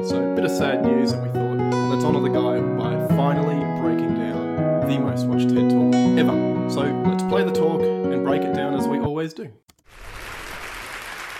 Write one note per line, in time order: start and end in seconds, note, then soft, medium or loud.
0.00 0.59 F#3 medium
0.00 1.07 A#4 medium
0.10 1.07 C#4 soft
0.37 1.08 F#4 soft
0.59 0.83 G#3 soft
0.84 1.09 A#3 soft
1.09 3.05 B2 medium
1.34 1.83 F#4 soft
1.59 1.72 G#4 medium
1.72 3.08 B4 soft
1.84 3.05 F#4 soft
2.08 3.08 F#3 soft
2.34 3.06 D#4 soft
2.58 2.83 C#3 soft
2.83 3.08 D#3 medium
3.09 4.57 E3 medium
3.09 4.08 G#3 soft
3.09 4.33 B3 soft
3.09 3.34 E4 soft
3.09 3.60 G#4 medium
3.35 3.84 E4 soft
3.61 5.08 G#4 medium
3.85 5.05 E4 soft
4.09 5.04 G#3 soft
4.34 6.31 B3 soft
4.57 4.81 D#3 soft
4.82 5.07 C#3 medium
5.07 7.02 B2 medium
5.32 5.80 F#4 soft
5.56 7.02 B4 soft
5.80 5.92 D#4 soft
5.92 6.79 F#4 soft
6.05 6.54 F#3 soft
6.31 7.02 D#4 soft
6.55 7.04 F#3 soft
6.81 8.29 F#4 soft
7.04 8.52 F#3 medium
7.31 7.53 A#4 medium
7.55 7.78 A#4 soft
7.80 9.00 A#4 soft
8.04 9.00 C#4 medium
8.29 9.00 F#4 soft
8.53 8.77 G#3 soft
8.78 9.03 A#3 soft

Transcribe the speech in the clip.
So a bit of sad news, and we thought let's honour the guy by finally breaking down the most watched TED talk ever. So let's play the talk and break it down as we always do.